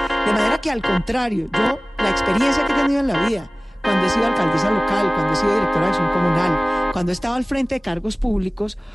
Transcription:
0.10 C#4 F4 A#4 C5
0.39 C#4 F4 A#4 C5
0.84 C#4 F4 A#4 C5
1.54 C#4 F4 A#4 C5
1.99 C#4 F4 A#4 C5
2.40 C#4 F4 A#4 C5
2.69 C#4 F4 A#4 C5
3.14 C#4 F4 A#4 C5
3.84 C4 D#4 G#4 C5

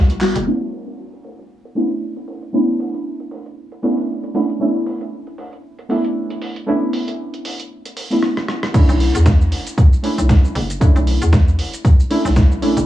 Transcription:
Already playing: B1 G3 B3 E4 F#4
0.10 closed hi-hat
0.20 A1 G3 B3 E4 F#4, clap, open hi-hat
0.36 F#1, closed hi-hat
0.46 A3 B3 C#4 D4 E4, crash
0.73 open hi-hat
0.87 closed hi-hat
1.13 closed hi-hat
1.24 open hi-hat
1.39 closed hi-hat
1.65 closed hi-hat
1.75 A3 B3 C#4 D4 E4, open hi-hat
1.91 closed hi-hat
2.17 closed hi-hat
2.28 open hi-hat
2.42 closed hi-hat
2.53 A3 B3 C#4 D4 E4
2.80 open hi-hat
2.94 closed hi-hat
3.20 closed hi-hat
3.31 open hi-hat
3.46 closed hi-hat
3.72 closed hi-hat
3.82 A3 B3 C#4 D4 E4, open hi-hat
3.98 open hi-hat
4.24 closed hi-hat
4.34 A3 B3 C#4 D4 E4, open hi-hat
4.49 closed hi-hat
4.60 A3 B3 C#4 D4 E4
4.86 open hi-hat
5.01 closed hi-hat
5.27 closed hi-hat
5.38 open hi-hat
5.53 closed hi-hat
5.79 closed hi-hat
5.89 A3 B3 C#4 D4 E4, open hi-hat
6.04 closed hi-hat
6.30 closed hi-hat
6.42 open hi-hat
6.56 closed hi-hat
6.66 A3 B3 C#4 D4 E4
6.93 open hi-hat
7.08 closed hi-hat
7.34 closed hi-hat
7.45 open hi-hat
7.60 closed hi-hat
7.86 closed hi-hat
7.97 open hi-hat
8.10 A3 B3 C#4 D4 E4, open hi-hat
8.23 cross-stick
8.37 cross-stick
8.48 cross-stick
8.63 cross-stick
8.73 A3 C#4 D4 E4, kick, closed hi-hat, crash, shaker
8.89 B1, closed hi-hat, shaker
9.00 open hi-hat
9.15 E2, closed hi-hat, shaker
9.26 kick, snare, closed hi-hat, shaker
9.41 shaker
9.52 F#1, open hi-hat
9.67 closed hi-hat, shaker
9.78 kick, closed hi-hat, shaker
9.93 shaker
10.03 A3 C#4 D4 E4, open hi-hat
10.18 B1, closed hi-hat, shaker
10.29 kick, snare, closed hi-hat, shaker
10.45 shaker
10.55 F#1, open hi-hat
10.70 closed hi-hat, shaker
10.80 A3 C#4 D4 E4, kick, closed hi-hat, shaker
10.96 B1, closed hi-hat, shaker
11.07 open hi-hat
11.22 E2, closed hi-hat, shaker
11.33 kick, snare, closed hi-hat, shaker
11.48 shaker
11.59 F#1, open hi-hat
11.73 closed hi-hat, shaker
11.85 kick, closed hi-hat, shaker
12.00 shaker
12.10 A3 C#4 D4 E4, open hi-hat
12.25 B1, snare, open hi-hat, shaker
12.36 kick, snare, closed hi-hat, shaker
12.52 shaker
12.62 A1 A3 C#4 D4 E4, open hi-hat
12.77 F#1, closed hi-hat, shaker

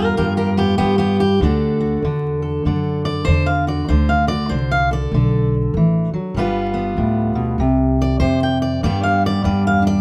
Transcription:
Already playing: E2 G2 G3 B3 F4 A#4
0.17 F2 G2 G4 A#4
0.37 G4 A#4
0.57 B3 G4
0.78 G2 B3 G4
0.98 B3 G4
1.20 G4
1.41 D2 D3 D4 F#4 A4 D5
1.80 F#4
2.02 E2 D3
2.42 A4
2.65 F#2 D3 D5
3.05 D5
3.25 E2 D3 C5
3.46 F5
3.67 F#4 D5
3.88 D2 D3 C5
4.09 F5
4.27 F#4 D5
4.49 C2 D3 C5
4.71 F5
4.91 A4 D5
5.12 B1 D3
5.74 A1 E3
6.11 F#3, muted upright bass stroke
6.35 G1 G2 G3 B3
6.39 F4 B4
6.74 B3
6.97 D2 A2
7.35 B2
7.58 C2 C3
8.02 D5
8.20 F2 C3 C5
8.43 G5
8.62 D5
8.83 G2 G3 B3 D4 D5
9.03 F5
9.26 D5
9.44 E2 G2 D5
9.67 F5
9.82 D4
9.87 D5

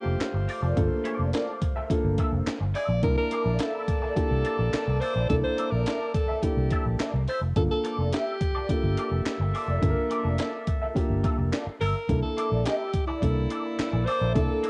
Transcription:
Already playing: A3 A#3 D4 F4 G4 A4 C5
0.06 F1, muted clean electric guitar stroke
0.21 muted clean electric guitar stroke, snare, clap, closed hi-hat
0.34 G1, muted clean electric guitar stroke
0.48 A#3 F4 A4 D5, open hi-hat
0.62 F1 A#3 F4 A4 D5
0.76 G1 A#3 D4 F4 A4, kick, closed hi-hat
1.04 A#3 F4 A4 D5, closed hi-hat
1.19 F1
1.33 A#3 F4 A4 D5, snare, clap, closed hi-hat
1.62 muted clean electric guitar stroke, kick, closed hi-hat
1.76 A#3 F4 A4 E5
1.90 A#3 D4 F4 A4, muted clean electric guitar stroke, kick, closed hi-hat
2.04 G1
2.18 A#3 F4 A4 E5, kick, closed hi-hat
2.32 F1, muted clean electric guitar stroke
2.46 muted fingered electric bass stroke, muted clean electric guitar stroke, snare, clap, closed hi-hat
2.60 G1, muted clean electric guitar stroke
2.74 A#3 F4 A4 D5 E5, open hi-hat
2.88 A#1, muted clean electric guitar stroke
3.02 C2 A#3 D4 E4 A#4 D5 A5, kick, closed hi-hat
3.17 A#4
3.31 A#3 E4 A4 D5, closed hi-hat
3.45 A#1
3.59 A#3 E4 A4 E5, snare, clap, closed hi-hat
3.88 muted clean electric guitar stroke, kick, closed hi-hat
4.02 A#3 E4 A4 D5
4.16 A#3 D4 E4 G4 A4, kick, closed hi-hat
4.31 C2
4.44 A#3 E4 A4 D5, closed hi-hat
4.59 A#1, muted clean electric guitar stroke
4.73 muted clean electric guitar stroke, snare, clap, closed hi-hat
4.87 C2, muted clean electric guitar stroke
5.01 A#3 E4 A4 C5 D5, open hi-hat
5.15 A#1 A#3 E4 A4 D5
5.29 C2 A#3 D4 E4 A4, kick, closed hi-hat
5.44 C5
5.58 A#3 E4 A4 D5, closed hi-hat
5.71 A#1 A#4
5.86 A#3 E4 A4 D5, snare, clap, closed hi-hat
6.14 A4, muted clean electric guitar stroke, kick, closed hi-hat
6.28 A#3 E4 A4 E5
6.43 A#3 D4 E4 G4 A4, muted clean electric guitar stroke, kick, closed hi-hat
6.57 C2
6.71 A#3 E4 A4 E5, kick, closed hi-hat
6.85 A#1, muted clean electric guitar stroke
6.99 A#3 E4 A4 D5, muted fingered electric bass stroke, snare, clap, closed hi-hat
7.14 C2, muted clean electric guitar stroke
7.28 A#3 E4 A4 C5 E5, open hi-hat
7.41 F1, muted clean electric guitar stroke
7.56 G1 A#3 D4 F4 A4, kick, closed hi-hat
7.71 A4
7.84 A#3 F4 A4 D5, closed hi-hat
7.98 F1
8.12 A#3 F4 G4 A4 E5, snare, clap, closed hi-hat
8.41 muted clean electric guitar stroke, kick, closed hi-hat
8.55 A#3 F4 A4 D5
8.69 A#3 D4 F4 G4 A4 E5, muted clean electric guitar stroke, kick, closed hi-hat
8.84 G1
8.97 A#3 F4 A4 D5, closed hi-hat
9.11 F1, muted clean electric guitar stroke
9.26 muted fingered electric bass stroke, muted clean electric guitar stroke, snare, clap, closed hi-hat
9.40 G1, muted clean electric guitar stroke
9.54 A#3 F4 A4 D5, open hi-hat
9.68 F1 A#3 F4 A4 D5
9.81 G1 A#3 D4 F4 A4, kick, closed hi-hat
9.89 A#4
10.10 A#3 F4 A4 D5, closed hi-hat
10.25 F1
10.38 A#3 F4 A4 D5, snare, clap, closed hi-hat
10.67 muted clean electric guitar stroke, kick, closed hi-hat
10.82 A#3 F4 A4 E5
10.95 A#3 D4 F4 G4, muted clean electric guitar stroke, kick, closed hi-hat
11.10 G1
11.23 A#3 F4 A4 E5, kick, closed hi-hat
11.38 F1, muted clean electric guitar stroke
11.52 A#3 F4 A4 D5, snare, clap, closed hi-hat
11.66 muted clean electric guitar stroke, muted fingered electric bass stroke
11.80 G1 A#3 F4 A4 A#4 E5, open hi-hat
11.95 muted clean electric guitar stroke
12.08 C2 A#3 D4 E4 A4, kick, closed hi-hat
12.22 A4
12.37 A#3 E4 A4 D5, closed hi-hat
12.52 A#1
12.65 A#3 E4 G4 A4 E5, snare, clap, closed hi-hat
12.93 muted clean electric guitar stroke, kick, closed hi-hat
13.07 A#3 E4 A4 D5
13.21 C2 A#3 D4 E4 A4 D5, muted clean electric guitar stroke, kick, closed hi-hat
13.50 A#3 E4 A4 D5, closed hi-hat
13.64 muted clean electric guitar stroke
13.78 muted clean electric guitar stroke, muted fingered electric bass stroke, snare, clap, closed hi-hat
13.92 A#1, muted clean electric guitar stroke
14.06 A#3 E4 A4 C5 D5, open hi-hat
14.21 A#1 A#3 E4 A4 D5
14.34 C2 A#3 D4 E4 A4, kick, closed hi-hat
14.63 A#3 E4 A4 D5, closed hi-hat

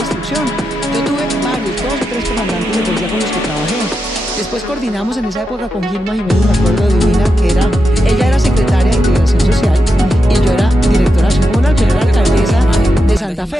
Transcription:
Already playing: C#3 E3 G#3 C#4 E4, riser
0.11 F#3, kick, closed hi-hat, maracas
0.23 F#3, closed hi-hat
0.35 G#3, open hi-hat, maracas
0.47 F#4, closed hi-hat, maracas
0.58 C#3 E3 F#3 G#3 B3, kick, closed hi-hat, mid tom, maracas
0.71 G#3, closed hi-hat, maracas
0.82 C#3 G#3 C#4, open hi-hat, maracas
0.95 G#3, closed hi-hat, maracas
1.06 F#3, kick, closed hi-hat, maracas
1.18 F#3, closed hi-hat, mid tom, maracas
1.30 C#3 E3 G#3, open hi-hat, maracas
1.42 F#4, closed hi-hat, maracas
1.54 C#4, kick, closed hi-hat, maracas
1.66 G#3, closed hi-hat, maracas
1.77 C#3, open hi-hat, mid tom, maracas
1.90 C#4, open hi-hat, maracas
2.01 F#3, kick, closed hi-hat, maracas
2.14 F#3, closed hi-hat
2.25 G#3, open hi-hat, maracas
2.37 F#4, closed hi-hat, mid tom, maracas
2.49 A2 B2 D3 F#3 A3 B3 C#4 D4, kick, closed hi-hat, maracas
2.61 G#3, closed hi-hat
2.73 G#3, open hi-hat, maracas
2.85 A3, closed hi-hat, maracas
2.97 F#3, kick, closed hi-hat, mid tom, maracas
3.08 F#3, closed hi-hat, maracas
3.20 D3 A3 B3, open hi-hat, maracas
3.32 F#4, closed hi-hat, maracas
3.44 C#4, kick, closed hi-hat, maracas
3.56 G#3, closed hi-hat, mid tom, maracas
3.68 C#3, open hi-hat, maracas
3.80 C#4, closed hi-hat, maracas
3.92 F#3, kick, closed hi-hat, maracas
4.04 F#3, closed hi-hat
4.15 A3, open hi-hat, mid tom, maracas
4.28 F#4, closed hi-hat, maracas
4.40 F#3
4.52 G#3
4.64 G#3
4.76 A3
4.87 F#3
4.99 F#3
5.11 A3
5.23 F#4
5.35 C#4
5.47 G#3
5.59 F#3
5.71 E3
5.83 F#4
5.95 F#3
6.06 A4
6.19 G#3
6.30 A2 F#3 A3 C#4 F#4 G#4, kick, closed hi-hat, crash, maracas
6.42 G#3 G#4, closed hi-hat, mid tom
6.54 F#1 G#3 G#4, open hi-hat, maracas
6.66 A3 A4, closed hi-hat, maracas
6.77 F#3 F#4, kick, closed hi-hat, maracas
6.90 F#3 F#4, closed hi-hat, maracas
7.01 F#1 A2 F#3 A3 G#4 A4, open hi-hat, mid tom, maracas
7.13 F#1 F#4 F#5, closed hi-hat, maracas
7.25 C#4 C#5, kick, closed hi-hat, maracas
7.37 G#3 G#4, closed hi-hat, maracas
7.49 F#1 C#3 C#4, open hi-hat, maracas
7.61 C#4 C#5, closed hi-hat, mid tom, maracas
7.73 F#3 F#4, kick, closed hi-hat, maracas
7.85 F#3 F#4, closed hi-hat
7.96 F#1 A3 A4, open hi-hat, maracas
8.09 F#4 F#5, closed hi-hat, maracas
8.20 A2 F#3 G#3 F#4, kick, closed hi-hat, mid tom, maracas
8.32 G#3 G#4, closed hi-hat, maracas
8.44 F#1 B2 G#3 B3 G#4, open hi-hat, maracas
8.56 A3 A4, closed hi-hat, maracas
8.68 F#3 F#4, kick, closed hi-hat, maracas
8.80 F#3 F#4, closed hi-hat, mid tom, maracas
8.92 F#1 A2 F#3 G#3 A3 A4, open hi-hat, maracas
9.04 F#1 F#4 F#5, closed hi-hat, maracas
9.15 C#4 C#5, kick, closed hi-hat, maracas
9.28 G#3 G#4, closed hi-hat, maracas
9.40 F#1 C#3 C#4, open hi-hat, mid tom, maracas
9.52 C#4 C#5, open hi-hat, maracas
9.63 F#3 F#4, kick, closed hi-hat, maracas
9.75 F#3 F#4, closed hi-hat, maracas
9.87 F#1 A3 A4, open hi-hat, maracas
9.98 F#4 F#5, closed hi-hat, mid tom, maracas
10.11 A2 B2 F#3 G#3 B3 F#4, kick, closed hi-hat, maracas
10.23 G#3 G#4, closed hi-hat
10.35 F#1 G#3 G#4, open hi-hat, maracas
10.46 A3 A4, closed hi-hat, maracas
10.58 F#3 F#4, kick, closed hi-hat, mid tom, maracas
10.71 F#3 F#4, closed hi-hat, maracas
10.82 F#1 A2 F#3 G#3 A3 A4, open hi-hat, maracas
10.94 F#1 F#4 F#5, closed hi-hat, maracas
11.06 C#4 C#5, kick, closed hi-hat, maracas
11.18 G#3 G#4, closed hi-hat, mid tom, maracas
11.30 F#1 C#3 C#4, open hi-hat, maracas
11.42 C#4 C#5, closed hi-hat, maracas
11.54 F#3 F#4, kick, closed hi-hat, maracas
11.66 F#3 F#4, closed hi-hat
11.78 F#1 A3 A4, open hi-hat, mid tom, maracas
11.90 F#4 F#5, closed hi-hat, maracas
12.01 A2 F#3 G#3 F#4, kick, closed hi-hat, maracas
12.13 G#3 G#4, closed hi-hat, maracas
12.25 F#1 E3 G#3 E4 G#4, open hi-hat, maracas
12.37 A3 A4, closed hi-hat, mid tom, maracas
12.49 F#3 F#4, kick, closed hi-hat, maracas
12.61 F#3 F#4, closed hi-hat, maracas
12.73 F#1 A2 F#3 G#3 A3 A4, open hi-hat, maracas
12.84 F#1 F#4 F#5, closed hi-hat, maracas
12.97 C#4 C#5, kick, closed hi-hat, mid tom, maracas
13.09 G#3 G#4, closed hi-hat, maracas

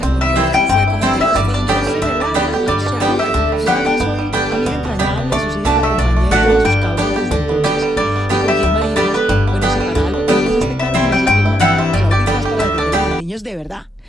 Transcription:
Already playing: G3
0.03 C2 C3 C4
0.21 G3 E5
0.36 E3 G3 C4 E4 C5 G5
0.54 G3 C4 E4 G5
0.69 G1 G2 C4 G5
0.87 E4
1.01 E3 G3 C4 E4 C5 G5
1.20 C4 E4 E5
1.35 G1 G2 G3 D5
1.54 D4 D5
1.68 D3 G3 B3 G4 D5 G5
1.87 G3
2.02 D2 D3 D4 E5
2.20 G3 D5
2.34 D3 G3 B3 G4 D5 G5
2.53 B3 G4
2.68 G1 G2 G3 D5
2.86 D4
3.00 D3 G3 B3 G4 D5 G5
3.19 B3 G4 E5
3.34 D2 D3 D4
3.52 G3
3.66 D3 G3 B3 G4 D5 F#5 G5
3.85 B3 D4 G4 G5
4.00 G1 G2 B3
4.19 G3
4.33 D3 G3 B3 D4 G4 D5 G5
4.52 G3
4.66 D2 B2 B3
4.85 D4
4.99 C3 B3 G4 D5 G5
5.17 D4
5.32 D2 D3 A3 D5
5.65 C2 D3 A3 D4 F#4 D5 A5
5.83 A3 E5
5.98 B1 A2 D4 D5
6.16 A3
6.31 A1 D3 A3 D4 F#4 D5 F#5 A5
6.50 D4 F#4
6.64 G1 G2 G3 G5
6.83 B3
6.97 D3 G3 B3 D4 G4 D5 G5
7.16 B3 G4
7.30 D2 D3 D4
7.49 B3
7.64 D3 G3 B3 G4 D5 G5
7.82 G3
7.96 G1 G2 G3 D5
8.16 B3
8.29 D3 G3 B3 D4 G4 D5 G5
8.48 G4 E5
8.63 D2 D3 G3
8.82 D4
8.96 D3 G3 B3 G4 D5 G5
9.14 B3 G4 B4
9.29 G1 G2 G3
9.47 B3
9.61 D3 G3 B3 D4 G4 D5 G5
9.80 G3
9.95 D2 D3 B3
10.14 D4
10.28 D3 G3 B3 G4 D5 G5
10.46 B3 G4
10.61 C2 C3 G3
10.79 E5
10.94 E3 G3 C4 E4 C5 G5
11.12 G3 C4 E4 G5
11.27 G1 G2 C4 G5
11.46 E4
11.60 E3 G3 C4 E4 C5 F#5 G5
11.78 C4 E5
11.93 G1 G2 G3 D5
12.11 G4 D5
12.26 D3 G3 B3 G4 D5 G5
12.45 G4
12.59 D2 D3 G3 E5
12.78 D4 D5
12.92 D3 G3 B3 G4 D5 G5
13.11 B3

